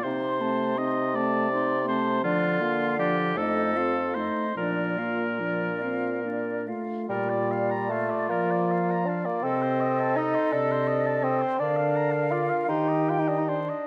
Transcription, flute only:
\new Staff \with { instrumentName = "Flute" } { \time 6/8 \key bes \major \tempo 4. = 54 c'''8 a''8 c'''8 a''8 c'''8 a''8 | d''8 f''8 d''8 ees''8 f''8 ees''8 | d''8 f''8 d''8 f''8 d''8 f''8 | d''2. |
ees''2. | f''4. g''4 r8 | }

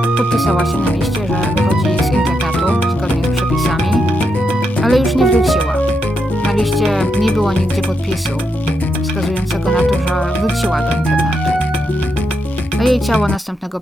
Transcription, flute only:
\new Staff \with { instrumentName = "Flute" } { \time 4/4 \key gis \dorian \tempo 4 = 215 dis'''2. r4 | r8 gis''8 a''8 ais''8 b''8 dis''8 fis''8 ais''8 | b''8 cis'''8 e'''8 d'''8 dis'''8 r4. | dis'''8 cis'''4 gis''4. ais''8 b''8~ |
b''8 r2 fis''4 dis'''8~ | \key des \major dis'''8 des'''4 c'''8 c'''8 bes''4 aes''8~ | aes''8 ces'''2. r8 | r1 |
r2 r8 ces'''4 des'''8~ | des'''8 ees'''4 f'''2 aes'''8~ | aes'''8 ges'''2. r8 | r1 | }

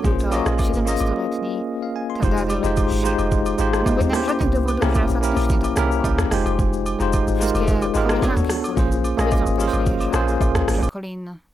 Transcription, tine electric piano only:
\new Staff \with { instrumentName = "Tine electric piano" } { \time 4/4 \key f \minor \tempo 4 = 110 << { r2. r16 f''16 aes''16 c'''16~ | c'''16 r2. r8. | r2 r8 e''8 g''8 aes''8 | r1 |
r1 | } \\ { <bes des' f' aes' c''>8 <bes des' f' aes' ees''>8. r16 <bes des' f' aes' ees''>4. r4 | <aes ees' f' g' c''>8 r16 <aes ees' f' g' c''>8 r16 <aes ees' f' g' c''>8. r16 <aes ees' f' g' c''>4 <bes des' e' g' c''>8~ | <bes des' e' g' c''>8 r16 <bes des' e' g' bes'>8 r16 <bes des' e' g' bes'>8. r16 <bes des' e' g' bes'>4 <aes ees' f' g' c''>8~ | <aes ees' f' g' c''>8 r16 <aes ees' f' g' c''>8 r16 <aes ees' f' g' bes'>8. r16 <aes ees' f' g' bes'>8 <b d' fis' a' cis''>8. r16 |
<bes des' f' aes' c''>8 r16 <bes des' f' aes' ees''>8 r16 <bes des' f' aes' bes' c''>8. r16 <bes des' f' aes' c''>4~ <bes des' f' aes' c''>16 r16 | } >> }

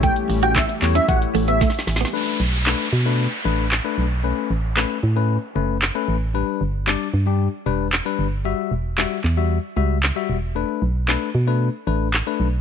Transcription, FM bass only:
\new Staff \with { instrumentName = "FM bass" } { \clef bass \time 4/4 \key b \minor \tempo 4 = 114 a,,8 a,,4 e,8 a,,8 a,,4 a,,8 | r8 b,,4 b,4 a,,4 b,,8~ | b,,8 a,,4 a,4 fis,,4 a,,8~ | a,,8 g,,4 g,4 e,,4 g,,8~ |
g,,8 e,,4 e,4 cis,4 e,,8~ | e,,8 b,,4 b,4 a,,4 b,,8 | }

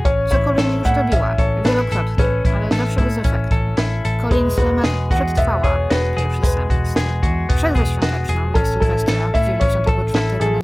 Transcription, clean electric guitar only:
\new Staff \with { instrumentName = "Clean electric guitar" } { \time 4/4 \key a \major \tempo 4 = 113 cis'8 e'8 a'8 e'8 cis'8 a'8 d'16 e'16 a'8 | cis'8 e'8 a'8 e'8 cis'8 a'8 e'8 a'8 | gis8 fis'8 gis'8 fis'8 b8 gis'8 fis'8 gis'8 | gis8 fis'8 gis'8 fis'8 b8 gis'8 fis'8 gis'8 |
cis'8 e'8 a'8 e'8 cis'8 a'8 e'8 a'8 | }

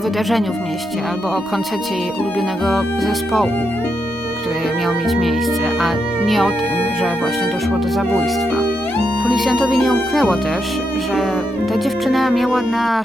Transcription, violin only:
\new Staff \with { instrumentName = "Violin" } { \time 6/8 \key ees \major \tempo 4. = 47 r8 f''8 ees''8 bes''4 aes''8 | g''4 f''8 ees''4 g''8 | r8 ees''8 d''8 aes''4 g''8 | r8 f''8 ees''8 bes''4 g''8 |
ees''4 d''8 c''4 bes'8 | }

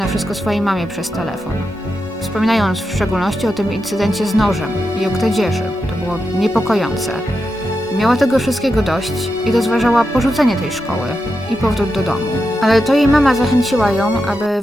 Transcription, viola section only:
\new Staff \with { instrumentName = "Viola section" } { \time 4/4 \key fis \minor \tempo 4 = 83 << { fis'1~ | fis'4 e'2. | fis'1 | e'1 |
fis'1 | } \\ { a8 a8 fis8 a8 a8 a8 fis8 a8 | a8 a8 fis8 a8 a8 a8 fis8 a8 | a8 a8 fis8 a8 a8 a8 fis8 a8 | a8 a8 fis8 a8 a8 a8 fis8 a8 |
a8 a8 fis8 a8 a8 a8 fis8 a8 | } >> }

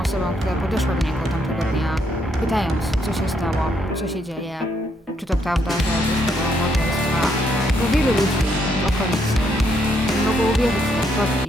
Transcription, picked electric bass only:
\new Staff \with { instrumentName = "Picked electric bass" } { \clef bass \time 4/4 \key g \major \tempo 4 = 126 g,,8 g,,8 e,,8 c,8 c,8 c,8 a,8 c,8 | d,,8 d,,8 d,,8 d,,8 d,,8 d,,8 d,,8 fis,,8 | r1 | d,,4 f,,4 d,,4 c,4 |
d,,8 f,,4 g,,4 d,,8 d,,8 c,8 | d,,4 f,,4 d,,4 c,4 | }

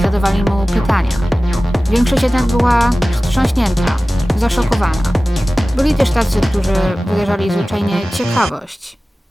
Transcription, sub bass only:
\new Staff \with { instrumentName = "Sub bass" } { \clef bass \time 4/4 \key ges \lydian \tempo 4 = 141 r8 f,,16 f,,16 r8 f,,16 f,,16 r8 f,,16 f,,16 r8 f,,16 f,,16 | r8 f,,16 f,,16 r8 f,,16 f,,16 r8 f,,16 f,,16 r8 f,,16 f,,16 | r8 f,,16 f,,16 r8 f,,16 f,,16 r8 f,,16 f,,16 r8 f,,16 f,,16 | r8 f,,16 f,,16 r8 f,,16 f,,16 r8 f,,16 f,,16 r8 f,,16 f,,16 |
r1 | }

